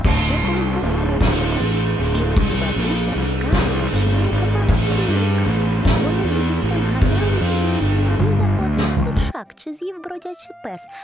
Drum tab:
CC |x-----------|------------|------------|------------|
RD |--x-x-x-x-x-|x-x-x-x-x-x-|x-x-x-x-x-x-|x-x-x-------|
SD |------o-----|------o-----|------o-----|---------o--|
T1 |------------|------------|------------|------oo----|
FT |------------|------------|------------|----------o-|
BD |o-----o-----|o-----o-----|o-----o-----|o----------o|